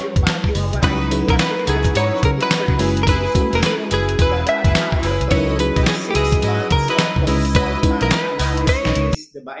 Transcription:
Already playing: fm electric piano G#3 C#4 E4 F#4 B4, clean electric guitar C#5
0.16 fingered electric bass F#1, clean electric guitar B4, kick, closed hi-hat
0.27 snare, closed hi-hat, tambourine
0.44 kick
0.55 fingered electric bass F#1, open hi-hat, tambourine
0.73 fingered electric bass C2, closed hi-hat
0.82 fingered electric bass C#2, fm electric piano F#3 C#4 D#4 E4 B4, string section D#4 E4 F#4 B4, clean electric guitar B4, kick, closed hi-hat, tambourine
1.11 fm electric piano F#3 C#4 D#4 E4 B4, closed hi-hat, tambourine
1.28 fingered electric bass B1, string section D#4 E4 F#4 B4, clean electric guitar A#4, kick, closed hi-hat
1.39 clean electric guitar B4, snare, closed hi-hat, tambourine
1.66 fingered electric bass C#2, string section D#4 E4 F#4 B4, clean electric guitar G#4, closed hi-hat, tambourine
1.85 kick, closed hi-hat
1.94 fingered electric bass G#2, string section D#4 E4 F#4 B4, clean electric guitar C#5, closed hi-hat, tambourine
2.23 fingered electric bass C#3, clean electric guitar A#4, kick, closed hi-hat
2.40 string section D#4 E4 F#4 B4, clean electric guitar B4, closed hi-hat
2.51 snare, closed hi-hat, tambourine
2.68 fingered electric bass C#3, kick
2.78 fingered electric bass F#1, fm electric piano G#3 C#4 E4 F#4 B4, string section E4 G#4 B4, open hi-hat, tambourine
2.97 closed hi-hat
3.03 string section E4 G#4 B4, clean electric guitar A#4, kick
3.07 clean electric guitar B4, closed hi-hat, tambourine
3.34 fm electric piano G#3 C#4 E4 F#4 A#4, kick, closed hi-hat, tambourine
3.42 fm electric piano B4
3.52 fingered electric bass E1, string section E4 G#4 B4, clean electric guitar A#4, closed hi-hat
3.63 clean electric guitar B4, snare, closed hi-hat, tambourine
3.90 fingered electric bass F#1, string section E4 G#4 B4, clean electric guitar G#4, closed hi-hat, tambourine
4.09 closed hi-hat
4.18 fingered electric bass E1, string section E4 G#4 B4, clean electric guitar B4, kick, closed hi-hat, tambourine
4.47 clean electric guitar E5, closed hi-hat
4.64 fingered electric bass F#1, string section E4 G#4 B4, kick, closed hi-hat
4.75 snare, closed hi-hat, tambourine
4.92 kick
5.02 fingered electric bass F#1, string section E4 G#4 B4, open hi-hat, tambourine
5.20 fingered electric bass C2, closed hi-hat
5.30 fingered electric bass C#2, fm electric piano F#3 C#4 D#4 E4 B4, string section E4 F#4 B4 D#5, clean electric guitar C#5, kick, closed hi-hat, tambourine
5.59 fm electric piano F#3 C#4 D#4 E4 G#4, clean electric guitar B4, closed hi-hat, tambourine
5.76 fingered electric bass B1, string section E4 F#4 B4 D#5, kick, closed hi-hat
5.83 clean electric guitar G4, snare, closed hi-hat, tambourine
5.88 clean electric guitar G#4
6.11 string section E4 F#4, clean electric guitar G4
6.15 fingered electric bass C#2, clean electric guitar G#4, string section B4 D#5, closed hi-hat, tambourine
6.32 kick, closed hi-hat
6.42 fingered electric bass G#2, string section E4 F#4 B4 D#5, closed hi-hat, tambourine
6.70 fingered electric bass C#3, clean electric guitar A#4, kick, closed hi-hat
6.88 string section E4 F#4 B4 D#5, clean electric guitar B4, closed hi-hat
6.99 snare, closed hi-hat, tambourine
7.16 fingered electric bass C#3, kick
7.26 fingered electric bass C#2, fm electric piano G#3 C#4 D#4 E4 B4, string section E4 B4 D#5, open hi-hat, tambourine
7.45 closed hi-hat
7.54 string section E4 B4 D#5, clean electric guitar B4, kick, closed hi-hat, tambourine
7.83 fm electric piano G#3 C#4 D#4 E4 B4, kick, closed hi-hat, tambourine
8.00 fingered electric bass B1, string section E4 B4 D#5, clean electric guitar A#4, closed hi-hat
8.11 clean electric guitar B4, snare, closed hi-hat, tambourine
8.39 fingered electric bass C#2, string section E4 B4 D#5, open hi-hat, tambourine
8.57 closed hi-hat
8.66 string section E4 B4 D#5, clean electric guitar C#5, kick, closed hi-hat, tambourine
8.85 fingered electric bass B1, snare
8.95 fingered electric bass C#2, closed hi-hat

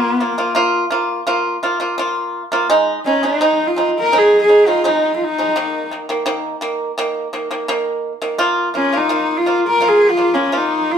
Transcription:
Already playing: pipa A#3 F4, horsehead fiddle A#3
0.20 pipa A#3 F4
0.38 pipa A#3 F4
0.55 pipa A#3 F4
0.91 pipa A#3 F4
1.27 pipa A#3 F4
1.63 pipa A#3 F4
1.80 pipa A#3 F4
1.98 pipa A#3 F4
2.52 pipa A#3 F4
2.70 pipa G#3 D#4
3.06 pipa G#3 D#4, horsehead fiddle C#4
3.23 pipa G#3 D#4, horsehead fiddle D#4
3.41 pipa G#3 D#4
3.67 horsehead fiddle F4
3.76 pipa G#3 D#4
3.99 horsehead fiddle A#4
4.12 pipa G#3 D#4
4.18 horsehead fiddle G#4
4.42 horsehead fiddle G#4
4.48 pipa G#3 D#4
4.67 pipa G#3 D#4, horsehead fiddle F4
4.84 pipa G#3 D#4, horsehead fiddle D#4
5.16 horsehead fiddle F4
5.24 horsehead fiddle D#4
5.38 pipa G#3 D#4
5.56 pipa D#3 A#3
5.91 pipa D#3 A#3
6.09 pipa D#3 A#3
6.26 pipa D#3 A#3
6.61 pipa D#3 A#3
6.98 pipa D#3 A#3
7.33 pipa D#3 A#3
7.51 pipa D#3 A#3
7.68 pipa D#3 A#3
8.22 pipa D#3 A#3
8.38 pipa A#3 F4
8.74 pipa A#3 F4, horsehead fiddle C#4
8.93 pipa A#3 F4
8.97 horsehead fiddle D#4
9.09 pipa A#3 F4
9.37 horsehead fiddle F4
9.46 pipa A#3 F4
9.67 horsehead fiddle A#4
9.81 pipa A#3 F4
9.88 horsehead fiddle G#4
10.10 horsehead fiddle F4
10.17 pipa A#3 F4
10.34 pipa A#3 F4, horsehead fiddle C#4
10.52 pipa A#3 F4
10.57 horsehead fiddle D#4
10.91 horsehead fiddle F4

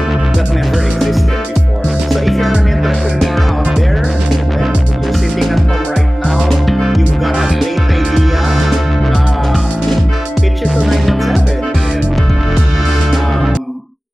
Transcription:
Already playing: wobble bass D2, horn section C4 D4 F4 A4, analog synth pad D4 C5 E5
0.18 wobble bass C2, horn section C4 D4 F4 A4
0.34 kick, closed hi-hat
0.45 closed hi-hat
0.62 snare
0.73 slap bass A1, kick, open hi-hat
0.89 snare, closed hi-hat
1.01 snare, closed hi-hat
1.17 kick, snare
1.28 horn section C4 D4 F4 A4
1.44 closed hi-hat
1.55 kick, closed hi-hat
1.84 wobble bass D2, open hi-hat
1.99 snare, closed hi-hat
2.11 snare, closed hi-hat
2.27 slap bass C2
2.39 horn section C4 D4 F4 A4
2.54 kick, closed hi-hat
2.66 wobble bass D2
2.82 horn section C4 D4 F4 A4
2.94 open hi-hat
3.09 closed hi-hat
3.21 slap bass D2, snare, closed hi-hat
3.37 horn section C4 D4 F4 A4, kick
3.49 kick
3.64 wobble bass D2, horn section C4 D4 F4 C5, closed hi-hat
3.75 wobble bass D2, analog synth pad F5, kick, closed hi-hat
4.04 open hi-hat
4.19 snare
4.26 closed hi-hat
4.31 snare, closed hi-hat
4.59 wobble bass C2, horn section C4 D4 F4 A4
4.74 kick, closed hi-hat
4.86 closed hi-hat
5.02 snare
5.14 slap bass A1, kick, open hi-hat
5.29 snare, closed hi-hat
5.41 snare, closed hi-hat
5.57 kick, snare
5.69 horn section C4 D4 F4 A4
5.85 closed hi-hat
5.96 kick, closed hi-hat
6.24 wobble bass D2, open hi-hat
6.39 snare, closed hi-hat
6.51 snare, closed hi-hat
6.67 slap bass C2
6.79 horn section C4 D4 F4 A4
6.95 kick
7.06 wobble bass D2, closed hi-hat
7.22 horn section C4 D4 F4 A4
7.34 horn section C4 D4 F4 G4, open hi-hat
7.49 slap bass D2, closed hi-hat
7.61 snare, closed hi-hat
7.77 horn section C4 D4 F4 A4, kick
7.89 slap bass D2, horn section C4 D4 F4 A4, kick
8.05 closed hi-hat
8.16 wobble bass D2, analog synth pad E5, kick, closed hi-hat
8.44 open hi-hat
8.60 snare, closed hi-hat
8.72 snare, closed hi-hat
8.99 wobble bass C2, horn section C4 D4 F4 A4
9.14 kick, closed hi-hat
9.27 closed hi-hat
9.43 snare
9.54 slap bass A1, kick, open hi-hat
9.70 snare, closed hi-hat
9.76 snare
9.82 snare, closed hi-hat
9.87 snare
9.90 snare
9.98 kick, snare
10.09 horn section C4 D4 F4 A4
10.25 closed hi-hat
10.37 kick, closed hi-hat
10.64 wobble bass D2, open hi-hat
10.80 snare, closed hi-hat
10.83 snare
10.86 snare
10.89 snare
10.91 snare, closed hi-hat
10.96 snare
11.00 snare
11.04 slap bass C2, snare
11.19 horn section C4 D4 F4 A4
11.35 kick, closed hi-hat
11.46 analog synth pad D5, closed hi-hat
11.63 horn section C4 D4 F4 A4
11.74 slap bass D2, horn section C4 D4 F4 G4, kick, open hi-hat
11.91 closed hi-hat
12.02 wobble bass F1, closed hi-hat
12.18 horn section C4 D4 F4 A4, kick
12.29 horn section C4 D4 F4 A4, kick
12.45 wobble bass F1
12.56 wobble bass D2, analog synth pad F5, kick, closed hi-hat, crash
12.85 open hi-hat
13.00 snare, closed hi-hat
13.12 snare, closed hi-hat
13.39 wobble bass C2, horn section C4 D4 F4 A4

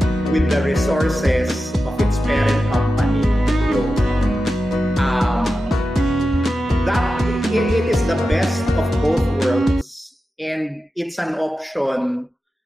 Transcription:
Already playing: cello F#3
0.01 upright bass D#2, steel-string acoustic guitar D#3 F#3 B3 D#4 B4, grand piano D#3 B3 D#4 F#4 B4, kick, closed hi-hat
0.25 grand piano B3 D#4 F#4 B4, steel-string acoustic guitar B3 D#4 B4, closed hi-hat
0.38 upright bass D#2
0.50 steel-string acoustic guitar F#3 B3 D#4 B4, snare, clap, closed hi-hat
0.74 upright bass D#2, grand piano B3 D#4 F#4 C#5, steel-string acoustic guitar D#4 B4, kick, closed hi-hat
0.78 steel-string acoustic guitar B3
1.00 steel-string acoustic guitar D#3 F#3 B3 D#4 B4, kick, closed hi-hat
1.13 closed hi-hat
1.25 upright bass D#2, steel-string acoustic guitar B3 D#4 B4, kick, closed hi-hat
1.49 steel-string acoustic guitar F#3 B3 D#4 B4, snare, clap, closed hi-hat
1.74 upright bass F#1, steel-string acoustic guitar B3 D#4 B4, kick, snare, closed hi-hat
1.98 upright bass G#1, steel-string acoustic guitar G#2 D#3 F#3 B3 D#4 B4, grand piano G#2 D#3 B3 D#4 F#4 G#4, cello G#3, kick, closed hi-hat
2.23 steel-string acoustic guitar F#3 B3 D#4 B4, cello B3, closed hi-hat
2.36 upright bass G#1
2.48 steel-string acoustic guitar F#3 B3 D#4 B4, snare, clap, closed hi-hat
2.72 upright bass G#1, steel-string acoustic guitar F#3 B3 D#4 B4, grand piano B3 D#4 F#4 B4, kick, closed hi-hat
2.97 steel-string acoustic guitar G#2 D#3 F#3 B3 D#4 B4, cello C#4, kick, closed hi-hat
3.22 upright bass G#1, steel-string acoustic guitar F#3 B3 D#4 B4, cello B3, kick, closed hi-hat
3.47 steel-string acoustic guitar F#3 B3 D#4 B4, cello D#4, snare, clap, closed hi-hat
3.59 grand piano B3 D#4 F#4 G#4
3.72 upright bass E1, steel-string acoustic guitar F#3 B3 D#4 B4, cello C#4, open hi-hat
3.96 upright bass F#1, steel-string acoustic guitar F#3 B3 D#4 B4, grand piano F#3 B3 D#4 F#4 B4, cello B3, kick, closed hi-hat
4.21 cello G#3, grand piano B3 D#4 F#4 B4, steel-string acoustic guitar B3 D#4 B4, closed hi-hat
4.34 upright bass F#1
4.40 cello G#3
4.46 cello F#3, steel-string acoustic guitar F#3 B3 D#4 B4, snare, clap, closed hi-hat
4.71 upright bass F#1, grand piano B3 D#4 F#4 B4, steel-string acoustic guitar B3 D#4 B4, closed hi-hat
4.96 steel-string acoustic guitar F#3 B3 D#4 B4, kick, closed hi-hat
5.21 upright bass F#1, steel-string acoustic guitar B3 D#4 B4, kick, closed hi-hat
5.45 steel-string acoustic guitar F#3 B3 D#4 B4, snare, clap, closed hi-hat
5.70 upright bass E1, grand piano B2 B3 E4 F#4 A#4, steel-string acoustic guitar B3 F#4 B4, kick, open hi-hat
5.78 grand piano B4
5.95 steel-string acoustic guitar E3 F#3 B3 F#4 B4, cello C#4, kick, closed hi-hat
6.20 steel-string acoustic guitar B3 F#4 B4, closed hi-hat
6.33 upright bass E2
6.44 steel-string acoustic guitar F#3 B3 F#4 B4, cello B3, snare, clap, closed hi-hat
6.68 upright bass E2, grand piano B3 E4 F#4 A#4, steel-string acoustic guitar B3 F#4 B4, kick, closed hi-hat
6.94 steel-string acoustic guitar E3 F#3 B3 F#4 B4, cello B3, kick, closed hi-hat
7.19 upright bass E2, steel-string acoustic guitar B3 F#4 B4, kick, closed hi-hat
7.43 steel-string acoustic guitar F#3 B3 F#4 B4, cello G#3, snare, clap, closed hi-hat
7.56 grand piano B3 E4 F#4 B4
7.68 upright bass E2, cello A#3, steel-string acoustic guitar B3 F#4 B4, open hi-hat
7.92 upright bass F#2, grand piano C#3 A#3 C#4 F#4 A#4, steel-string acoustic guitar F#3 C#4 F#4 A#4, kick, closed hi-hat
8.17 grand piano A#3 C#4 F#4 A#4, steel-string acoustic guitar C#4 F#4 A#4, closed hi-hat
8.31 upright bass F#2
8.42 steel-string acoustic guitar F#3 C#4 F#4 A#4, snare, clap, closed hi-hat
8.66 upright bass F#2, grand piano A#3 C#4 F#4 A#4, steel-string acoustic guitar F#4 A#4, kick, closed hi-hat
8.71 steel-string acoustic guitar C#4
8.92 steel-string acoustic guitar F#3 C#4 F#4 A#4, kick, closed hi-hat
9.05 closed hi-hat
9.17 upright bass F#2, steel-string acoustic guitar C#4 F#4 A#4, kick, closed hi-hat
9.41 steel-string acoustic guitar F#3 C#4 F#4 A#4, cello C#4, snare, clap, closed hi-hat
9.67 upright bass D#2, steel-string acoustic guitar C#4 F#4 A#4, kick, snare, closed hi-hat

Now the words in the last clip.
with the resources of its parent company, Globe. Um, that it, it is the best of both worlds and it's an option